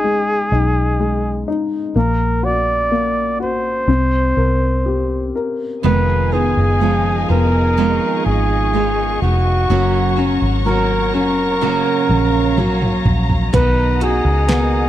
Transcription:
0.00 0.48 G#1 medium
0.00 0.04 G#3 medium
0.00 0.52 D#4 soft
0.00 1.44 G#4 loud
0.04 0.98 G#3 soft
0.52 1.44 B1 medium
0.52 1.46 D#4 soft
1.00 1.93 G#3 soft
1.48 1.94 D#4 soft
1.96 3.84 A#1 medium
1.96 2.90 A#3 medium
1.96 2.46 A#4 medium
2.43 3.38 F#4 soft
2.43 3.40 D5 medium
2.91 3.85 A#3 soft
3.40 3.87 F#4 soft
3.40 5.32 C5 medium
3.88 4.33 C2 medium
3.88 5.80 C4 medium
4.37 5.31 C2 medium
4.37 5.34 A#4 soft
4.86 5.81 G4 soft
5.36 5.83 A#4 soft
5.83 6.53 F1 medium
5.83 6.32 F2 medium
5.83 6.32 D#3 medium
5.83 9.67 D#3 medium
5.83 6.33 G#3 medium
5.83 6.33 B3 medium
5.83 6.32 D#4 medium
5.83 6.31 F4 medium
5.83 9.66 G#4 medium
5.83 6.35 B4 loud
5.83 9.66 D#5 medium
5.83 9.66 F5 medium
5.83 7.76 G#5 medium
6.32 6.79 G#3 soft
6.32 7.29 B3 soft
6.32 6.80 B3 soft
6.32 6.81 D#4 soft
6.32 6.81 F4 soft
6.32 7.30 G#4 medium
6.57 7.26 F#1 medium
6.80 8.70 F3 soft
6.80 7.29 G#3 soft
6.80 7.29 B3 medium
6.80 7.28 D#4 medium
6.80 7.27 F4 medium
7.28 7.98 F1 medium
7.28 7.77 G#3 soft
7.28 7.77 B3 soft
7.28 9.19 B3 soft
7.28 7.78 D#4 soft
7.28 7.77 F4 soft
7.28 8.22 A#4 medium
7.77 8.74 F2 medium
7.77 8.74 D#3 medium
7.77 8.72 G#3 medium
7.77 8.73 B3 medium
7.77 8.74 D#4 medium
7.77 8.75 F4 medium
7.77 13.50 C#6 medium
8.26 9.18 G#1 medium
8.26 9.18 G#4 medium
8.73 9.22 G#3 medium
8.73 9.68 G#3 soft
8.73 9.22 B3 medium
8.73 9.21 D#4 medium
8.73 9.23 F4 medium
9.22 9.67 F1 medium
9.22 9.70 G#3 soft
9.22 9.70 B3 soft
9.22 9.70 D#4 soft
9.22 10.35 F#4 medium
9.69 10.38 F#1 medium
9.69 10.18 F#2 medium
9.69 10.18 C#3 medium
9.69 10.65 F#3 medium
9.69 10.18 F#3 medium
9.69 10.18 A#3 medium
9.69 10.17 C#4 medium
9.69 10.15 F#4 medium
9.69 13.49 C#5 medium
9.69 11.60 F#5 medium
9.69 14.89 A#5 medium
10.17 10.64 F#3 soft
10.17 10.65 A#3 soft
10.17 10.66 C#4 soft
10.17 11.13 C#4 soft
10.17 10.65 F#4 medium
10.42 11.14 G#1 medium
10.65 11.14 F#3 medium
10.65 12.54 F#3 medium
10.65 11.14 A#3 medium
10.65 11.13 C#4 medium
10.65 11.12 F#4 medium
10.65 11.11 A#4 medium
11.13 11.82 F#1 medium
11.13 11.61 F#3 soft
11.13 11.61 A#3 soft
11.13 11.62 C#4 soft
11.13 13.02 C#4 soft
11.13 11.62 F#4 soft
11.13 13.02 A#4 medium
11.61 12.57 F#2 medium
11.61 12.58 C#3 medium
11.61 12.57 F#3 medium
11.61 12.58 A#3 medium
11.61 12.58 C#4 medium
11.61 12.59 F#4 medium
11.61 13.51 F5 medium
11.61 high tom soft
12.09 13.01 A#1 medium
12.09 mid tom medium
12.57 13.52 F#3 medium
12.57 13.50 F#3 medium
12.57 13.56 A#3 medium
12.57 13.54 C#4 medium
12.57 13.54 F#4 medium
12.57 mid tom medium
12.82 mid tom medium
13.05 13.50 A#1 medium
13.05 floor tom medium
13.30 floor tom medium
13.53 14.21 B1 medium
13.53 14.01 B2 medium
13.53 14.01 D#3 medium
13.53 14.47 B3 medium
13.53 14.01 D#4 medium
13.53 13.99 F#4 medium
13.53 14.05 B4 medium
13.53 14.89 D#5 medium
13.53 14.89 F#5 medium
13.53 kick loud
13.53 closed hi-hat medium
14.00 14.48 A#3 soft
14.00 14.49 D#4 soft
14.00 14.49 F#4 soft
14.00 14.89 F#4 medium
14.00 14.89 G#4 medium
14.00 closed hi-hat medium
14.25 14.89 C#2 medium
14.48 14.89 D#3 medium
14.48 14.89 A#3 medium
14.48 14.89 B3 medium
14.48 14.89 D#4 medium
14.48 14.89 F#4 medium
14.48 snare loud
14.48 closed hi-hat medium

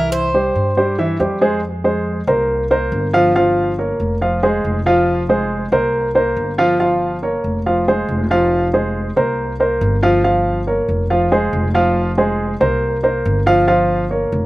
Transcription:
0.00 0.49 C2 medium
0.00 0.26 E3 medium
0.00 0.26 E4 medium
0.00 0.11 A#4 medium
0.00 0.27 E5 medium
0.12 0.94 C5 medium
0.34 0.69 G3 medium
0.34 0.69 G4 medium
0.34 0.70 C5 medium
0.55 1.16 G2 medium
0.77 0.95 G3 medium
0.77 0.95 G4 medium
0.77 0.95 C5 medium
0.99 1.16 E3 medium
0.99 1.16 E4 medium
0.99 1.16 E5 medium
1.20 2.21 F2 medium
1.20 1.37 G3 medium
1.20 1.38 G4 medium
1.20 1.38 C5 medium
1.41 1.59 G#3 medium
1.41 1.59 G#4 medium
1.41 1.59 C5 medium
1.84 2.20 G#3 medium
1.84 2.20 G#4 medium
1.84 2.20 C5 medium
2.27 2.88 C2 medium
2.27 2.63 A#3 medium
2.27 2.63 A#4 medium
2.27 2.63 C5 medium
2.71 3.06 A#3 medium
2.71 3.06 A#4 medium
2.71 3.06 C5 medium
2.92 3.94 G1 medium
3.13 3.31 F3 loud
3.13 3.31 F4 medium
3.13 3.32 F5 loud
3.35 3.71 F3 medium
3.35 3.71 F4 medium
3.35 3.71 F5 medium
3.78 4.14 A#3 medium
3.78 4.14 A#4 medium
3.78 4.14 C#5 medium
4.00 4.60 F1 medium
4.21 4.39 F3 medium
4.21 4.39 F4 medium
4.21 4.39 F5 medium
4.43 4.78 G#3 medium
4.43 4.78 G#4 medium
4.43 4.79 C5 medium
4.64 5.66 F1 medium
4.86 5.21 F3 medium
4.86 5.22 F4 medium
4.86 5.22 F5 medium
5.29 5.64 G#3 medium
5.29 5.65 G#4 medium
5.29 5.65 C5 medium
5.72 6.33 C2 medium
5.72 6.07 A#3 medium
5.72 6.08 A#4 medium
5.72 6.08 C5 medium
6.15 6.50 A#3 medium
6.15 6.50 A#4 medium
6.15 6.51 C5 medium
6.36 7.38 G1 medium
6.58 6.76 F3 loud
6.58 6.76 F4 loud
6.58 6.76 F5 loud
6.80 7.15 F3 medium
6.80 7.15 F4 medium
6.80 7.15 F5 medium
7.23 7.58 A#3 medium
7.23 7.58 A#4 medium
7.23 7.58 C#5 medium
7.44 8.05 F1 medium
7.66 7.84 F3 medium
7.66 7.84 F4 medium
7.66 7.84 F5 medium
7.88 8.23 G#3 medium
7.88 8.23 G#4 medium
7.88 8.23 C5 medium
8.09 9.10 F1 medium
8.31 8.66 F3 medium
8.31 8.66 F4 medium
8.31 8.66 F5 loud
8.73 9.09 G#3 medium
8.73 9.09 G#4 medium
8.73 9.09 C5 medium
9.16 9.77 C2 medium
9.16 9.52 A#3 medium
9.16 9.52 A#4 medium
9.16 9.52 C5 medium
9.60 9.95 A#3 medium
9.60 9.95 A#4 medium
9.60 9.95 C5 medium
9.81 10.82 G1 loud
10.03 10.20 F3 loud
10.03 10.20 F4 medium
10.03 10.21 F5 medium
10.24 10.59 F3 medium
10.24 10.59 F4 medium
10.24 10.60 F5 medium
10.67 11.02 A#3 medium
10.67 11.02 A#4 medium
10.67 11.03 C#5 medium
10.88 11.49 F1 medium
11.10 11.28 F3 medium
11.10 11.28 F4 medium
11.10 11.28 F5 medium
11.32 11.67 G#3 medium
11.32 11.67 G#4 medium
11.32 11.67 C5 medium
11.53 12.54 F1 medium
11.74 12.10 F3 loud
11.74 12.10 F4 medium
11.74 12.10 F5 medium
12.18 12.53 G#3 medium
12.18 12.53 G#4 medium
12.18 12.53 C5 medium
12.60 13.21 C2 medium
12.60 12.96 A#3 medium
12.60 12.96 A#4 medium
12.60 12.96 C5 medium
13.03 13.38 A#3 medium
13.03 13.39 A#4 medium
13.03 13.39 C5 medium
13.25 14.26 G1 loud
13.46 13.64 F3 medium
13.46 13.64 F4 medium
13.46 13.64 F5 loud
13.67 14.03 F3 medium
13.67 14.03 F4 medium
13.67 14.03 F5 medium
14.10 14.46 A#3 medium
14.10 14.46 A#4 medium
14.10 14.46 C#5 medium
14.32 14.46 F1 medium

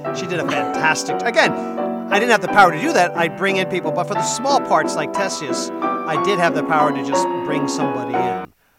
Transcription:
0.04 0.40 E2 medium
0.04 0.54 G4 medium
0.04 0.57 E5 loud
0.41 0.72 G3 medium
0.41 0.72 B3 medium
0.41 0.72 C#4 medium
0.56 0.74 A4 medium
0.56 0.74 F#5 loud
0.74 1.06 G3 medium
0.74 1.06 B3 medium
0.74 1.07 C#4 medium
0.74 1.07 B4 medium
0.74 1.09 G5 loud
1.08 1.43 F#2 medium
1.08 1.41 A#4 medium
1.08 1.43 F#5 loud
1.42 1.75 F#3 medium
1.42 1.75 A#3 medium
1.42 1.76 E4 medium
1.42 1.76 A#4 medium
1.42 1.78 E5 loud
1.77 2.09 F#3 medium
1.77 2.09 A#3 medium
1.77 2.09 E4 medium
1.77 2.10 F#4 medium
1.77 2.09 D5 medium
2.11 2.47 G2 medium
2.11 2.46 G4 medium
2.11 2.48 D5 loud
2.48 2.80 D3 medium
2.48 2.80 B3 medium
2.48 2.80 D4 medium
2.48 4.12 B4 medium
2.48 4.16 G5 loud
2.84 3.13 D3 medium
2.84 3.13 B3 medium
2.84 3.13 D4 medium
3.15 3.47 G2 medium
3.48 3.80 D3 medium
3.48 3.80 B3 medium
3.48 3.80 D4 medium
3.84 4.13 D3 medium
3.84 4.13 B3 medium
3.84 4.13 D4 medium
4.15 4.49 E2 medium
4.15 5.13 E5 loud
4.15 5.16 A5 loud
4.49 4.80 G3 medium
4.49 4.80 B3 medium
4.49 4.80 E4 medium
4.84 5.14 G3 medium
4.84 5.14 B3 medium
4.84 5.14 E4 medium
5.15 5.48 E2 medium
5.15 5.79 E5 medium
5.15 5.83 B5 loud
5.49 5.80 G3 medium
5.49 5.80 B3 medium
5.49 5.80 E4 medium
5.82 6.14 G3 medium
5.82 6.14 B3 medium
5.82 6.14 E4 medium
5.82 6.14 G5 loud
5.82 6.16 D6 loud
6.15 6.47 F2 medium
6.15 6.77 F5 medium
6.15 6.81 C#6 loud
6.48 6.78 G#3 medium
6.48 6.78 B3 medium
6.48 6.78 C#4 medium
6.80 7.11 G#3 medium
6.80 7.11 B3 medium
6.80 7.12 C#4 medium
6.80 7.12 F5 medium
6.80 7.14 B5 loud
7.12 7.47 F2 loud
7.12 7.78 C#5 loud
7.12 7.81 A#5 loud
7.48 7.79 G#3 medium
7.48 7.79 B3 medium
7.48 7.79 C#4 medium
7.80 8.12 G#3 medium
7.80 8.12 B3 medium
7.80 8.12 C#4 medium
7.80 8.13 B4 medium
7.80 8.15 G#5 loud
8.14 8.45 F#2 loud
8.14 8.45 A#4 medium
8.14 8.45 F#5 loud

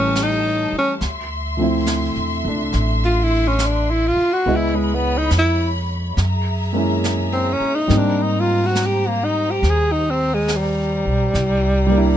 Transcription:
0.00 0.67 A1 medium
0.00 1.01 E3 medium
0.00 1.00 G3 soft
0.00 1.00 A3 soft
0.00 0.25 C#4 medium
0.00 1.01 C#4 soft
0.00 0.98 G4 medium
0.00 0.98 C#5 medium
0.00 0.98 A5 medium
0.15 snare soft
0.15 hi-hat pedal medium
0.23 0.76 D#4 medium
0.72 muted upright bass stroke soft
0.79 0.94 C#4 medium
0.99 2.12 D2 medium
0.99 4.41 E5 medium
0.99 4.41 C6 medium
0.99 brush sweep soft
0.99 snare soft
1.57 4.45 F3 soft
1.57 2.43 A3 soft
1.57 4.46 C4 soft
1.62 4.46 E4 soft
1.86 snare soft
1.86 hi-hat pedal medium
2.16 2.42 E2 medium
2.45 2.71 C#2 medium
2.45 4.45 A3 soft
2.45 4.47 D4 soft
2.73 4.12 A1 medium
2.73 brush sweep soft
2.73 snare soft
3.05 3.24 F4 medium
3.23 3.49 E4 medium
3.48 3.68 C#4 medium
3.59 snare soft
3.59 hi-hat pedal soft
3.66 3.92 D4 medium
3.91 4.09 E4 medium
4.08 4.34 F4 medium
4.17 muted upright bass stroke soft
4.33 4.57 F#4 medium
4.44 5.28 C#2 medium
4.44 6.18 G#3 soft
4.44 6.18 B3 soft
4.44 6.19 E4 medium
4.44 6.15 C#5 medium
4.44 6.19 D#5 soft
4.44 6.15 B5 medium
4.44 brush sweep soft
4.56 4.77 E4 medium
4.76 4.96 G#3 medium
4.94 5.20 B3 medium
5.18 5.32 D#4 medium
5.31 6.13 F2 medium
5.31 snare soft
5.31 hi-hat pedal soft
5.38 5.70 E4 medium
6.17 7.57 F#2 medium
6.17 7.89 G#4 medium
6.17 7.89 E5 medium
6.17 11.32 A#5 medium
6.17 brush sweep soft
6.17 snare soft
6.73 7.90 G#3 soft
6.73 7.88 A#3 soft
6.73 7.91 C#4 soft
6.77 7.92 E4 soft
7.04 snare soft
7.04 hi-hat pedal soft
7.33 7.54 C4 medium
7.52 7.77 C#4 medium
7.60 muted upright bass stroke soft
7.75 7.99 D#4 medium
7.88 9.59 G#2 medium
7.88 11.34 G3 soft
7.88 11.35 A#3 soft
7.88 11.36 C4 soft
7.88 11.32 G4 medium
7.88 11.32 C5 medium
7.88 brush sweep soft
7.88 snare soft
7.92 11.37 D#4 soft
7.98 8.24 D4 medium
8.23 8.42 D#4 medium
8.40 8.67 F4 medium
8.66 8.88 F#4 medium
8.75 snare soft
8.75 hi-hat pedal soft
8.86 9.09 G4 medium
9.08 9.26 A#3 medium
9.25 9.52 D#4 medium
9.51 9.71 G4 medium
9.62 11.02 D#2 medium
9.62 brush sweep soft
9.62 snare soft
9.70 9.94 G#4 medium
9.92 10.12 D#4 medium
10.10 10.36 C4 medium
10.34 10.58 G#3 medium
10.48 snare soft
10.48 hi-hat pedal medium
10.56 12.16 G3 medium
11.05 11.33 B1 medium
11.34 12.16 C2 medium
11.34 12.16 E4 medium
11.34 12.16 D5 medium
11.34 12.16 A#5 medium
11.34 brush sweep soft
11.34 snare soft
11.87 12.16 G3 soft
11.91 12.16 A#3 soft
11.91 12.16 D4 soft
11.97 12.16 E4 medium

